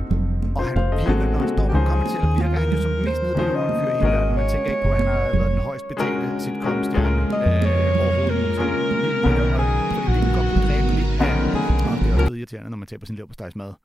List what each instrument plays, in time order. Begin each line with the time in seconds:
Already playing: grand piano F3 C4 D#4 F#4 A4 C5
0.10 fingered electric bass F1, low conga
0.42 muted conga
0.59 grand piano F4 C5
0.75 fingered electric bass F1, grand piano C5 F5, muted conga
0.92 grand piano A4 D#5
1.06 fingered electric bass G#1, grand piano G#3 C4 F#4 A4, high conga
1.25 fingered electric bass A1
1.38 grand piano G#3 C4 F#4, high conga
1.42 grand piano A4
1.57 fingered electric bass G#1
1.69 grand piano D#3 C#4, alto saxophone G4, muted conga
1.74 fingered electric bass C#2, grand piano F3 D#4 C5, alto saxophone G#4
2.06 muted conga
2.23 fingered electric bass D#2
2.38 alto saxophone F4, high conga
2.57 alto saxophone A#4
2.72 low conga
3.04 alto saxophone C5, muted conga
3.35 grand piano D#3 C#4 D#4, muted conga
3.39 grand piano F3 C5
3.55 alto saxophone D#5
3.69 high conga
4.00 fingered electric bass G#1, grand piano G#3 C#4 F#4, high conga
4.05 grand piano A#4, alto saxophone D#5
4.34 alto saxophone C#5, muted conga
4.68 muted fingered electric bass stroke, muted conga
4.84 fingered electric bass F#1
4.99 high conga
5.33 fingered electric bass F1, low conga
5.97 grand piano G#3 C#4 F#4 A#4
6.62 grand piano G#3 C#4 F#4 A#4
6.94 fingered electric bass C#2, string machine C#3 G#3 A#3 F4 A#4, grand piano G#3 C#4 F4 A4, muted conga
7.05 grand piano A#4
7.30 alto saxophone D#5, muted conga
7.46 fingered electric bass F2
7.62 alto saxophone C#5, high conga
7.95 low conga
8.27 alto saxophone A#4, muted conga
8.57 grand piano G#3 C#4 F4 A#4, muted conga
8.91 high conga
9.23 fingered electric bass B1, grand piano D3 B3 C#4 A#4, string machine F#3 B3 D#4, high conga
9.29 grand piano D#3
9.59 alto saxophone G#4
9.90 muted fingered electric bass stroke, muted conga
10.08 fingered electric bass A#1, alto saxophone F#4
10.22 high conga
10.56 fingered electric bass G#1, low conga
10.89 muted conga
11.19 fingered electric bass A#1, grand piano D3 B3 C#4 A#4, muted conga
11.26 grand piano D#3
11.53 alto saxophone G#4, muted fingered electric bass stroke, high conga
11.69 fingered electric bass B1
11.85 high conga
12.01 fingered electric bass G#1
12.17 fingered electric bass C#2, grand piano F3 A#3 C#4 F#4, string machine G#3 A#3 F4, alto saxophone A#4, muted conga